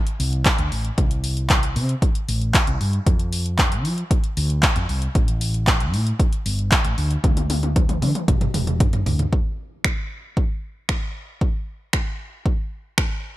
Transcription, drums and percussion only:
0.07 closed hi-hat
0.20 open hi-hat
0.33 closed hi-hat
0.45 kick, clap, closed hi-hat
0.58 closed hi-hat
0.72 open hi-hat
0.85 closed hi-hat
0.98 kick, closed hi-hat
1.11 closed hi-hat
1.24 open hi-hat
1.37 closed hi-hat
1.50 kick, clap, closed hi-hat
1.63 closed hi-hat
1.76 open hi-hat
1.89 closed hi-hat
2.02 kick, closed hi-hat
2.15 closed hi-hat
2.29 open hi-hat
2.42 closed hi-hat
2.54 kick, clap, closed hi-hat
2.67 closed hi-hat
2.81 open hi-hat
2.93 closed hi-hat
3.06 kick, closed hi-hat
3.19 closed hi-hat
3.32 open hi-hat
3.46 closed hi-hat
3.59 kick, clap, closed hi-hat
3.72 closed hi-hat
3.85 open hi-hat
3.98 closed hi-hat
4.11 kick, closed hi-hat
4.24 closed hi-hat
4.37 open hi-hat
4.50 closed hi-hat
4.63 kick, clap, closed hi-hat
4.76 closed hi-hat
4.89 open hi-hat
5.02 closed hi-hat
5.15 kick, closed hi-hat
5.28 closed hi-hat
5.41 open hi-hat
5.54 closed hi-hat
5.67 kick, clap, closed hi-hat
5.80 closed hi-hat
5.94 open hi-hat
6.07 closed hi-hat
6.20 kick, closed hi-hat
6.33 closed hi-hat
6.46 open hi-hat
6.59 closed hi-hat
6.72 kick, clap, closed hi-hat
6.85 closed hi-hat
6.98 open hi-hat
7.11 closed hi-hat
7.24 kick, closed hi-hat, high tom
7.37 closed hi-hat, high tom
7.50 open hi-hat, high tom
7.63 closed hi-hat, high tom
7.76 kick, closed hi-hat, mid tom
7.89 closed hi-hat, mid tom
8.02 open hi-hat, mid tom
8.15 closed hi-hat, mid tom
8.28 kick, closed hi-hat, mid tom
8.41 closed hi-hat, mid tom
8.54 mid tom, open hi-hat
8.67 closed hi-hat, mid tom
8.80 kick, closed hi-hat, floor tom
8.93 closed hi-hat, floor tom
9.06 floor tom, open hi-hat
9.19 closed hi-hat, floor tom
9.33 kick
9.84 finger snap, kick
10.37 kick
10.89 finger snap, kick
11.41 kick
11.93 finger snap, kick
12.46 kick
12.98 finger snap, kick

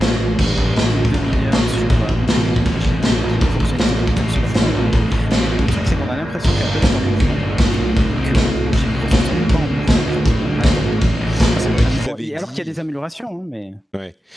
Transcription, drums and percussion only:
0.01 snare, crash
0.39 kick, crash
0.58 kick
0.76 snare, crash
1.05 kick
1.14 kick, crash
1.33 kick
1.52 snare, crash
1.90 kick, crash
2.09 kick
2.27 snare, crash
2.56 kick
2.66 kick, crash
2.85 kick
3.02 snare, crash
3.41 kick, crash
3.60 kick
3.78 snare, crash
4.07 kick
4.16 kick, crash
4.36 kick
4.54 snare, crash
4.93 kick, crash
5.12 kick
5.30 snare, crash
5.59 kick
5.68 kick, crash
5.87 kick
6.45 kick, crash
6.82 kick, snare, crash
7.20 kick, crash
7.58 kick, snare, crash
7.97 kick, crash
8.35 kick, snare, crash
8.73 kick, crash
9.11 kick, snare, crash
9.49 kick, crash
9.88 kick, snare, crash
10.26 kick, crash
10.63 kick, snare, crash
11.01 kick, crash
11.40 kick, snare, crash
11.78 kick, crash

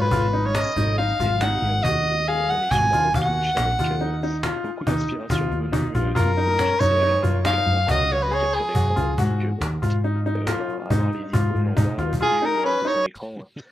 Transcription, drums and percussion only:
0.11 cajon bass
0.33 cajon slap
0.55 cajon slap
0.76 cajon bass
0.98 cajon slap
1.20 cajon bass
1.41 cajon slap
1.63 cajon slap
1.85 cajon bass
2.06 cajon slap
2.27 cajon slap
2.49 cajon slap
2.71 cajon bass
2.93 cajon bass
3.14 cajon bass
3.36 cajon slap
3.57 cajon slap
3.79 cajon bass, cajon slap
4.00 cajon slap
4.22 cajon slap
4.43 cajon slap
4.65 cajon slap
4.87 cajon bass
5.08 cajon slap
5.30 cajon bass
5.51 cajon slap
5.73 cajon bass
5.95 cajon bass, cajon slap
6.16 cajon bass
6.38 cajon slap
6.59 cajon slap
6.81 cajon bass
7.02 cajon slap
7.23 cajon bass, cajon slap
7.45 cajon slap
7.67 cajon slap
7.88 cajon bass, cajon slap
8.10 cajon slap
8.31 cajon slap
8.53 cajon slap
8.75 cajon bass
8.97 cajon bass
9.18 cajon bass
9.40 cajon slap
9.62 cajon slap
9.83 cajon bass
10.04 cajon slap
10.26 cajon slap
10.47 cajon slap
10.69 cajon slap
10.90 cajon bass
11.12 cajon slap
11.34 cajon bass
11.55 cajon slap
11.77 cajon bass
11.99 cajon slap
12.13 cajon bass

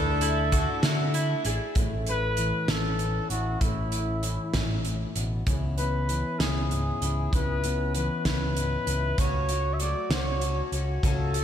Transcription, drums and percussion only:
0.21 closed hi-hat
0.52 kick, closed hi-hat
0.83 snare, closed hi-hat
1.14 closed hi-hat
1.45 closed hi-hat
1.75 kick, closed hi-hat
2.07 closed hi-hat
2.37 closed hi-hat
2.68 snare, closed hi-hat
2.99 closed hi-hat
3.30 closed hi-hat
3.61 kick, closed hi-hat
3.92 closed hi-hat
4.23 closed hi-hat
4.54 kick, snare, closed hi-hat
4.85 closed hi-hat
5.16 closed hi-hat
5.47 kick, closed hi-hat
5.78 closed hi-hat
6.09 closed hi-hat
6.40 snare, closed hi-hat
6.71 closed hi-hat
7.02 closed hi-hat
7.33 kick, closed hi-hat
7.64 closed hi-hat
7.95 closed hi-hat
8.25 kick, snare, closed hi-hat
8.57 closed hi-hat
8.87 closed hi-hat
9.18 kick, closed hi-hat
9.49 closed hi-hat
9.80 closed hi-hat
10.11 snare, closed hi-hat
10.41 closed hi-hat
10.72 closed hi-hat
11.03 kick, closed hi-hat
11.34 closed hi-hat

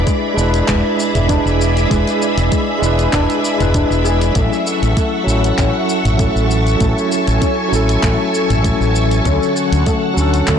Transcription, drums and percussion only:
0.07 kick, closed hi-hat, shaker
0.38 shaker
0.54 closed hi-hat, shaker
0.68 kick, clap, closed hi-hat, shaker
1.00 shaker
1.15 closed hi-hat, mid tom, shaker
1.29 kick, closed hi-hat, shaker
1.47 shaker
1.61 shaker
1.77 closed hi-hat, shaker
1.91 kick, closed hi-hat, shaker
2.07 closed hi-hat, shaker
2.22 shaker
2.38 closed hi-hat, shaker
2.52 kick, closed hi-hat, shaker
2.83 shaker
2.99 closed hi-hat, shaker
3.13 kick, clap, closed hi-hat, shaker
3.30 closed hi-hat, shaker
3.45 shaker
3.60 closed hi-hat, mid tom, shaker
3.74 kick, closed hi-hat, shaker
3.92 shaker
4.05 shaker
4.21 closed hi-hat, shaker
4.35 kick, closed hi-hat, shaker
4.53 shaker
4.67 shaker
4.83 closed hi-hat, shaker
4.97 kick, closed hi-hat, shaker
5.28 shaker
5.44 closed hi-hat, shaker
5.58 kick, clap, closed hi-hat, shaker
5.89 shaker
6.05 closed hi-hat, mid tom, shaker
6.19 kick, closed hi-hat, shaker
6.37 shaker
6.51 shaker
6.67 closed hi-hat, shaker
6.80 kick, closed hi-hat, shaker
6.98 shaker
7.12 shaker
7.27 closed hi-hat, shaker
7.42 kick, closed hi-hat, shaker
7.73 shaker
7.89 closed hi-hat, shaker
8.03 kick, clap, closed hi-hat, shaker
8.34 shaker
8.50 closed hi-hat, mid tom, shaker
8.64 kick, closed hi-hat, shaker
8.82 shaker
8.96 shaker
9.11 closed hi-hat, shaker
9.25 kick, closed hi-hat, shaker
9.43 shaker
9.56 shaker
9.73 closed hi-hat, shaker
9.86 kick, closed hi-hat, shaker
10.18 shaker
10.34 closed hi-hat, shaker
10.47 kick, clap, closed hi-hat, shaker

